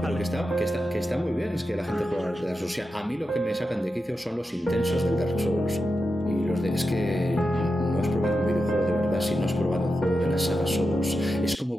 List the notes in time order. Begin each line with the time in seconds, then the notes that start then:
Already playing: F2 D#5
0.51 F3 C5
1.88 G#4
3.29 C5
4.67 F2 A#4
4.90 C3
5.12 F3
5.35 G#3
5.57 D#4
5.81 G#3
6.02 D#4
6.25 G#3
6.48 F3
6.68 C3
6.92 F3
7.15 C3
7.37 F2 G#4
7.59 F3
7.80 C3
8.02 G#3
8.24 D#4 C5
8.46 G#3
8.69 D#4 C5
8.91 G#3
9.12 F3
9.34 C3
9.57 F3
9.80 C3
10.02 F2 A#4
10.25 C#3
10.47 F3
10.70 G#3
10.93 C#4
11.15 G#3
11.35 C#4